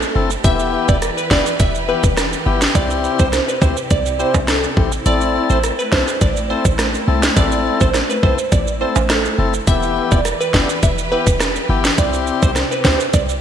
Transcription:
Already playing: string section A3 C4 D4, synth pluck A4
0.02 maracas
0.15 808-style bass F#1, tonewheel organ C4 E4 A4
0.30 maracas
0.44 808-style bass E1, string section E3 E4 G4 B4, tonewheel organ B3 E4 G4, synth pluck E5, kick, closed hi-hat, maracas
0.60 maracas
0.88 808-style bass E1, synth pluck D5, kick, maracas
1.02 cross-stick, closed hi-hat, maracas
1.17 synth pluck B4, maracas
1.31 808-style bass F#1, tonewheel organ B3 E4 G4, synth pluck D5, kick, snare
1.46 maracas
1.60 808-style bass E1, synth pluck E5, kick, closed hi-hat, maracas
1.75 maracas
1.88 tonewheel organ B3 E4 G4, synth pluck B4
2.03 808-style bass E1, kick, maracas
2.17 cross-stick, snare, closed hi-hat, maracas
2.33 maracas
2.46 808-style bass G1, tonewheel organ B3 E4 G4
2.61 snare, maracas
2.75 808-style bass C2, string section C3 C4, tonewheel organ C4 E4 G4, synth pluck D5, kick, closed hi-hat, maracas
2.90 maracas
3.04 maracas
3.19 808-style bass C2, synth pluck C5, kick, maracas
3.33 cross-stick, snare, closed hi-hat, maracas
3.48 synth pluck B4, maracas
3.61 808-style bass D2, tonewheel organ C4 E4 G4, synth pluck C5, kick, maracas
3.77 maracas
3.90 808-style bass C2, synth pluck D5, kick, closed hi-hat, maracas
4.06 maracas
4.19 tonewheel organ C4 E4 G4, synth pluck C5, maracas
4.34 808-style bass C2, kick, high timbale, maracas
4.48 synth pluck A4, cross-stick, snare, closed hi-hat, maracas
4.64 maracas
4.77 808-style bass A1, tonewheel organ C4 E4 G4, kick
4.92 maracas
5.06 808-style bass A1, string section A3, tonewheel organ C4 E4 A4, synth pluck D5, closed hi-hat, maracas
5.21 maracas
5.50 808-style bass A1, synth pluck C5, maracas
5.64 cross-stick, closed hi-hat, maracas
5.79 synth pluck B4, maracas
5.92 808-style bass B1, tonewheel organ C4 E4 A4, synth pluck C5, kick, snare
6.08 maracas
6.21 808-style bass A1, synth pluck D5, kick, closed hi-hat, maracas
6.37 maracas
6.50 tonewheel organ C4 E4 A4, synth pluck C5
6.65 808-style bass A1, kick, maracas
6.79 cross-stick, snare, closed hi-hat, maracas
6.94 maracas
7.08 808-style bass C2, tonewheel organ C4 E4 A4
7.23 snare, maracas
7.36 808-style bass A1, tonewheel organ C4 E4 A4, synth pluck D5, kick, closed hi-hat, maracas
7.52 maracas
7.81 808-style bass A1, synth pluck C5, kick, maracas
7.94 cross-stick, snare, closed hi-hat, maracas
8.10 synth pluck B4, maracas
8.23 808-style bass B1, tonewheel organ C4 E4 A4, synth pluck C5, kick
8.38 maracas
8.52 808-style bass A1, synth pluck D5, kick, closed hi-hat, maracas
8.67 maracas
8.81 tonewheel organ C4 E4 A4, synth pluck C5
8.96 808-style bass A1, high timbale, maracas
9.10 synth pluck A4, cross-stick, snare, closed hi-hat, maracas
9.25 maracas
9.38 808-style bass F#1, tonewheel organ C4 E4 A4
9.54 maracas
9.67 808-style bass E1, string section E3 G4 B4, tonewheel organ B3 E4 G4, synth pluck E5, kick, closed hi-hat, maracas
9.83 maracas
10.11 808-style bass E1, synth pluck D5, kick, maracas
10.25 cross-stick, closed hi-hat, maracas
10.41 synth pluck B4, maracas
10.54 808-style bass F#1, tonewheel organ B3 E4 G4, synth pluck D5, kick, snare
10.69 maracas
10.83 808-style bass E1, synth pluck E5, kick, closed hi-hat, maracas
10.98 maracas
11.11 tonewheel organ B3 E4 G4, synth pluck B4
11.27 808-style bass E1, kick, maracas
11.40 cross-stick, snare, closed hi-hat, maracas
11.56 maracas
11.69 808-style bass G1, tonewheel organ B3 E4 G4
11.84 snare, maracas
11.98 808-style bass C2, string section C3 C4, tonewheel organ C4 E4 G4, synth pluck D5, kick, closed hi-hat, maracas
12.13 maracas
12.27 maracas
12.42 808-style bass C2, synth pluck C5, kick, maracas
12.56 cross-stick, snare, closed hi-hat, maracas
12.71 synth pluck B4, maracas
12.84 808-style bass D2, tonewheel organ C4 E4 G4, synth pluck C5, kick, snare, maracas
13.00 maracas
13.13 808-style bass C2, synth pluck D5, kick, closed hi-hat, maracas
13.29 maracas

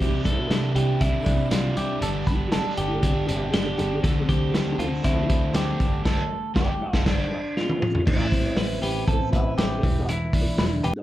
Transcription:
Already playing: clean electric guitar G3
0.00 picked electric bass C2, overdriven electric guitar C3 E3 G3 D4 E4, clean electric guitar C3 G4, kick, closed hi-hat
0.25 picked electric bass C2, overdriven electric guitar G3 D4 E4, clean electric guitar D4 A4, kick, closed hi-hat
0.49 overdriven electric guitar C3 E3 G3 D4 E4, clean electric guitar G3, snare, closed hi-hat
0.74 picked electric bass C2, overdriven electric guitar G3 D4 E4, clean electric guitar D4 G4, closed hi-hat
1.00 picked electric bass C2, overdriven electric guitar E3 G3 D4 E4, clean electric guitar G3 E4, kick, closed hi-hat
1.26 picked electric bass C2, overdriven electric guitar G3 D4 E4, clean electric guitar D4, kick, closed hi-hat
1.51 picked electric bass C2, overdriven electric guitar C3 E3 G3 D4 E4, clean electric guitar G3 F4, snare, closed hi-hat
1.77 picked electric bass C2, overdriven electric guitar G3 D4 E4, clean electric guitar D4 G4, closed hi-hat
2.01 picked electric bass G1, clean electric guitar G3 A4, overdriven electric guitar G3 B3 D4 A4, closed hi-hat
2.27 picked electric bass G1, overdriven electric guitar B3 D4 A4, clean electric guitar G4 B4, kick, closed hi-hat
2.52 overdriven electric guitar G3 B3 D4 A4, clean electric guitar D4 A4, snare, closed hi-hat
2.77 picked electric bass G1, overdriven electric guitar B3 D4 A4, clean electric guitar G4, closed hi-hat
3.03 picked electric bass G1, overdriven electric guitar G3 B3 D4 A4, clean electric guitar D4, kick, closed hi-hat
3.28 picked electric bass G1, overdriven electric guitar B3 D4 A4, clean electric guitar G4, closed hi-hat
3.53 picked electric bass G1, overdriven electric guitar G3 B3 D4 A4, clean electric guitar D4 G4, snare, closed hi-hat
3.78 picked electric bass G1, overdriven electric guitar B3 D4 A4, clean electric guitar G4, closed hi-hat
4.03 picked electric bass D2, clean electric guitar D3 A4, overdriven electric guitar D3 F3 C4 D4 A4, kick, closed hi-hat
4.28 picked electric bass D2, clean electric guitar C4 G4, overdriven electric guitar C4 D4 A4, kick, closed hi-hat
4.54 overdriven electric guitar D3 F3 C4 D4 A4, clean electric guitar A3, snare, closed hi-hat
4.78 picked electric bass D2, clean electric guitar C4 F4, overdriven electric guitar C4 D4 A4, closed hi-hat
5.03 picked electric bass D2, overdriven electric guitar F3 C4 D4 A4, clean electric guitar A3 E4, kick, closed hi-hat
5.29 picked electric bass D2, clean electric guitar C4, overdriven electric guitar C4 D4 A4, kick, closed hi-hat
5.53 picked electric bass D2, overdriven electric guitar D3 F3 C4 D4 A4, clean electric guitar A3 G4, snare, closed hi-hat
5.80 picked electric bass G1, clean electric guitar G3, overdriven electric guitar B3 D4 A4, kick, closed hi-hat
6.05 picked electric bass G1, overdriven electric guitar G3 B3 D4 A4, clean electric guitar A4, kick, snare, crash
6.54 picked electric bass G1, overdriven electric guitar G3 B3 D4 A4, clean electric guitar G4, kick, snare
6.93 picked electric bass G1, overdriven electric guitar B3 D4 A4, kick, snare
7.06 picked electric bass G1, overdriven electric guitar G3 B3 D4 A4, clean electric guitar D4, kick, snare, crash
7.57 clean electric guitar F4, snare
7.70 high tom
7.82 mid tom
7.95 floor tom
8.07 picked electric bass A1, clean electric guitar A2 E4, kick, crash
8.32 clean electric guitar C4, kick, hi-hat pedal, open hi-hat
8.57 picked electric bass A1, clean electric guitar E4 B4, snare, hi-hat pedal, open hi-hat
8.82 picked electric bass A1, clean electric guitar G4 B4, hi-hat pedal, open hi-hat
9.07 picked electric bass A1, clean electric guitar C4 A4, kick, hi-hat pedal, open hi-hat
9.33 picked electric bass A1, clean electric guitar E4 B4, kick, hi-hat pedal, open hi-hat
9.58 picked electric bass A1, clean electric guitar E4 G4, snare, hi-hat pedal, open hi-hat
9.83 picked electric bass E1, clean electric guitar E3, kick, hi-hat pedal, open hi-hat
10.09 clean electric guitar E3 E4, hi-hat pedal, open hi-hat
10.33 clean electric guitar D4, kick, hi-hat pedal, open hi-hat
10.58 picked electric bass E1, clean electric guitar E4 B4, snare, hi-hat pedal, open hi-hat
10.84 picked electric bass E1, clean electric guitar G4 B4, hi-hat pedal, open hi-hat

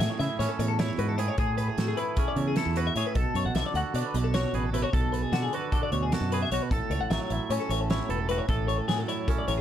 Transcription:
Already playing: clean electric guitar A2 G#4
0.00 clean electric guitar E5, snare, closed hi-hat
0.10 clean electric guitar C#5
0.19 fingered electric bass C#3, clean electric guitar E4 E5, snare, closed hi-hat
0.39 fingered electric bass A2, clean electric guitar C#4 C#5, snare, closed hi-hat
0.49 clean electric guitar A4
0.59 clean electric guitar E2 C#5, fingered electric bass A2, closed hi-hat
0.68 clean electric guitar A4
0.79 clean electric guitar E4 C#5, snare, closed hi-hat
0.98 fingered electric bass G#2, clean electric guitar F#4 B4, closed hi-hat
1.09 clean electric guitar A4
1.18 clean electric guitar A2 G#4 B4, closed hi-hat
1.28 clean electric guitar C#5
1.38 fingered electric bass A2, clean electric guitar A2 G#4, kick, closed hi-hat
1.58 clean electric guitar B4, closed hi-hat
1.68 clean electric guitar G#4
1.78 fingered electric bass A2, clean electric guitar A3 F#4, snare, closed hi-hat
1.88 clean electric guitar G#4
1.97 clean electric guitar E4 B4, closed hi-hat
2.17 clean electric guitar C#4 G#4, kick, closed hi-hat
2.28 clean electric guitar D5
2.36 clean electric guitar E2 C#5, fingered electric bass C#3, closed hi-hat
2.48 clean electric guitar G#4
2.56 clean electric guitar E4 A4, snare, closed hi-hat
2.66 fingered electric bass E2
2.76 clean electric guitar F#4 B4, closed hi-hat
2.87 clean electric guitar E5
2.95 fingered electric bass A2, clean electric guitar A2 G#4 C#5, closed hi-hat
3.07 clean electric guitar B4
3.15 fingered electric bass B1, clean electric guitar B2 A4, kick, closed hi-hat
3.34 fingered electric bass F#2, clean electric guitar C#5, closed hi-hat
3.45 fingered electric bass B1, clean electric guitar F#5
3.55 fingered electric bass B1, clean electric guitar D3 E5, snare, closed hi-hat
3.66 clean electric guitar D5
3.74 fingered electric bass D2, clean electric guitar F#4 F#5, closed hi-hat
3.94 fingered electric bass B2, clean electric guitar D4 D5, closed hi-hat
4.05 clean electric guitar B4
4.14 fingered electric bass B1, clean electric guitar B2 D5, closed hi-hat
4.24 clean electric guitar A4
4.34 clean electric guitar F#4 C#5, snare, closed hi-hat
4.53 fingered electric bass A1, clean electric guitar G#4 B4, closed hi-hat
4.64 clean electric guitar A4
4.73 clean electric guitar B2 E4 B4, closed hi-hat
4.82 clean electric guitar F#4 C#5
4.93 fingered electric bass B1, clean electric guitar B2 A4, kick, closed hi-hat
5.12 clean electric guitar B4, closed hi-hat
5.22 clean electric guitar G#4
5.32 fingered electric bass B2, clean electric guitar D3 F#4, snare, closed hi-hat
5.42 clean electric guitar G#4
5.53 clean electric guitar F#4 B4, closed hi-hat
5.72 clean electric guitar D4 A4, kick, closed hi-hat
5.83 clean electric guitar D5
5.92 fingered electric bass D2, clean electric guitar B2 C#5, closed hi-hat
6.03 clean electric guitar G#4
6.12 clean electric guitar F#4 A4, snare, closed hi-hat
6.21 fingered electric bass F#2
6.32 clean electric guitar G#4 B4, closed hi-hat
6.42 clean electric guitar E5
6.51 fingered electric bass B1, clean electric guitar B2 F#4 C#5, closed hi-hat
6.63 clean electric guitar B4
6.71 fingered electric bass A1, clean electric guitar A2 A4, kick, closed hi-hat
6.90 fingered electric bass C#2, clean electric guitar C#5, closed hi-hat
7.01 fingered electric bass A1, clean electric guitar F#5
7.10 fingered electric bass A1, clean electric guitar F#3 E5, snare, closed hi-hat
7.20 clean electric guitar C#5
7.30 fingered electric bass A1, clean electric guitar E4 E5, closed hi-hat
7.50 fingered electric bass A2, clean electric guitar C#4 C#5, closed hi-hat
7.60 clean electric guitar A4
7.69 fingered electric bass A1, clean electric guitar A2 C#5, closed hi-hat
7.81 clean electric guitar A4
7.90 clean electric guitar E4 C#5, snare, closed hi-hat
8.09 fingered electric bass E1, clean electric guitar A4 B4, closed hi-hat
8.19 clean electric guitar A4
8.29 clean electric guitar A2 F#4 B4, closed hi-hat
8.38 clean electric guitar C#5
8.49 fingered electric bass A1, clean electric guitar A2 A4, kick, closed hi-hat
8.68 clean electric guitar C#5, closed hi-hat
8.78 clean electric guitar A4
8.88 fingered electric bass A2, clean electric guitar F#3 G#4, snare, closed hi-hat
8.98 clean electric guitar A4
9.08 clean electric guitar E4 C#5, closed hi-hat
9.28 clean electric guitar C#4 A4, kick, closed hi-hat
9.38 clean electric guitar D5
9.48 fingered electric bass A1, clean electric guitar A2 C#5, closed hi-hat
9.58 clean electric guitar G#4

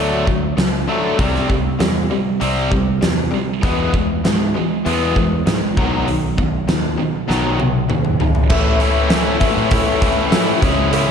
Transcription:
Already playing: fingered electric bass D2, overdriven electric guitar D3 F#3 A3
0.27 overdriven electric guitar D3 F#3, kick
0.57 fingered electric bass C#2, overdriven electric guitar D3 F#3, snare, open hi-hat
0.88 overdriven electric guitar D3 F#3 A3
1.18 fingered electric bass C2, overdriven electric guitar C3 G3 C4, kick, open hi-hat
1.35 snare
1.48 overdriven electric guitar C3 G3, kick
1.79 fingered electric bass E2, overdriven electric guitar C3 G3, snare, open hi-hat
2.10 overdriven electric guitar C3 G3
2.40 fingered electric bass C2, overdriven electric guitar C3 G3 C4, open hi-hat
2.71 overdriven electric guitar C3 G3, kick
3.01 fingered electric bass E2, overdriven electric guitar C3 G3, snare, open hi-hat
3.31 overdriven electric guitar C3 G3
3.62 fingered electric bass E2, overdriven electric guitar E3 G#3 B3, kick, open hi-hat
3.93 overdriven electric guitar E3 G#3, kick
4.24 fingered electric bass G#2, overdriven electric guitar E3 G#3, snare, open hi-hat
4.54 overdriven electric guitar E3 G#3
4.85 fingered electric bass E2, overdriven electric guitar E3 G#3 B3, open hi-hat
5.16 overdriven electric guitar E3 G#3, kick
5.46 fingered electric bass G#2, overdriven electric guitar E3 G#3, snare, open hi-hat
5.77 fingered electric bass B1, overdriven electric guitar B2 D#3 F#3, kick
6.07 overdriven electric guitar B2 D#3, open hi-hat
6.38 overdriven electric guitar B2 D#3, kick
6.68 fingered electric bass D#2, overdriven electric guitar B2 D#3, snare, open hi-hat
6.98 overdriven electric guitar B2 D#3
7.28 fingered electric bass B1, overdriven electric guitar B2 D#3 F#3, snare
7.59 overdriven electric guitar B2 D#3, high tom
7.89 fingered electric bass D#2, overdriven electric guitar B2 D#3, mid tom
8.05 mid tom
8.20 overdriven electric guitar B2 D#3, floor tom
8.35 floor tom
8.50 fingered electric bass A1, overdriven electric guitar A2 E3 A3 C#4 E4, kick, crash, cowbell
8.80 overdriven electric guitar A2 E3 A3 C#4 E4, open hi-hat
9.09 overdriven electric guitar A2 E3 A3 C#4 E4, snare, open hi-hat, cowbell
9.40 overdriven electric guitar A2 E3 A3 C#4 E4, kick, open hi-hat
9.57 fingered electric bass A2
9.70 overdriven electric guitar A2 E3 A3 C#4 E4, kick, open hi-hat, cowbell
10.00 overdriven electric guitar A2 E3 A3 C#4 E4, kick, open hi-hat
10.31 overdriven electric guitar A2 E3 A3 C#4 E4, snare, open hi-hat, cowbell
10.61 fingered electric bass C#2, overdriven electric guitar C#3 G#3 C#4 E4, kick, open hi-hat
10.91 overdriven electric guitar C#3 G#3 C#4 E4, fingered electric bass C#3, open hi-hat, cowbell

